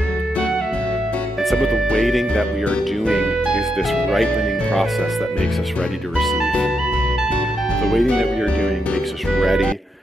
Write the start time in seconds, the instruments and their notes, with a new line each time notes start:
Already playing: upright bass D2, steel-string acoustic guitar D3 F#3 A3 C#4 F#4
0.00 clarinet A4
0.35 steel-string acoustic guitar D3 F#3 A3 C#4 F#4, clarinet F#5
0.61 clarinet E5
0.73 upright bass A1, steel-string acoustic guitar D3 F#3 A3 C#4 F#4
1.12 steel-string acoustic guitar D3 F#3 A3 C#4 F#4
1.38 clarinet D5
1.50 upright bass G1, steel-string acoustic guitar D3 F#3 B3 D4 G4
1.89 steel-string acoustic guitar D3 F#3 B3 D4 G4
2.28 upright bass D2, steel-string acoustic guitar D3 F#3 B3 D4 G4
2.66 steel-string acoustic guitar D3 F#3 B3 D4 G4
3.05 upright bass E1, steel-string acoustic guitar E3 B3 D4 G#4, clarinet B4
3.44 steel-string acoustic guitar E3 B3 D4 G#4, clarinet G#5
3.82 upright bass B1, steel-string acoustic guitar E3 B3 D4 G#4, clarinet E5
4.07 clarinet D5
4.22 steel-string acoustic guitar E3 B3 D4 G#4
4.59 upright bass A1, steel-string acoustic guitar B2 E3 A3 C#4 A4, clarinet C#5
4.86 clarinet B4
4.98 steel-string acoustic guitar B2 E3 A3 C#4 A4
5.37 upright bass E2, steel-string acoustic guitar B2 E3 A3 C#4 A4
5.75 steel-string acoustic guitar B2 E3 A3 C#4 A4
6.13 upright bass D2, steel-string acoustic guitar D3 F#3 A3 D4 F#4 B4, clarinet B5
6.40 clarinet A5
6.53 upright bass C#2, steel-string acoustic guitar D3 F#3 A3 D4 F#4 B4
6.79 clarinet B5
6.92 upright bass B1, steel-string acoustic guitar D3 F#3 A3 D4 F#4 B4
7.18 clarinet A5
7.30 upright bass A1, steel-string acoustic guitar D3 F#3 A3 D4 F#4 B4
7.57 clarinet G5
7.69 upright bass G1, steel-string acoustic guitar D3 F#3 B3 D4 G4
8.08 steel-string acoustic guitar D3 F#3 B3 D4 G4, clarinet F#5
8.25 clarinet C#5
8.35 clarinet D5
8.47 upright bass D2, steel-string acoustic guitar D3 F#3 B3 D4 G4
8.86 steel-string acoustic guitar D3 F#3 B3 D4 G4
9.23 upright bass E1, steel-string acoustic guitar E3 B3 D4 G4, clarinet B4
9.62 steel-string acoustic guitar E3 B3 D4 G4, clarinet G5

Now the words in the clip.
And some of the waiting that we are doing is this ripening process that makes us ready to receive. The waiting that we are doing makes us ready